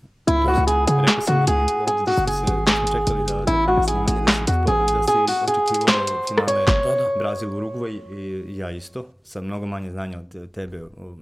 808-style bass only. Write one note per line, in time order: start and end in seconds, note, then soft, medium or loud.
0.27 0.56 C#2 loud
0.57 0.86 C#2 loud
0.87 1.07 C#3 loud
1.27 1.47 C#3 loud
1.48 1.67 C#2 loud
2.18 2.46 F#1 loud
2.48 3.05 G#1 loud
3.07 3.46 F#1 loud
3.48 3.76 A1 loud
3.77 4.06 A1 loud
4.08 4.46 A1 loud
4.48 4.67 E2 loud
4.68 5.06 A1 loud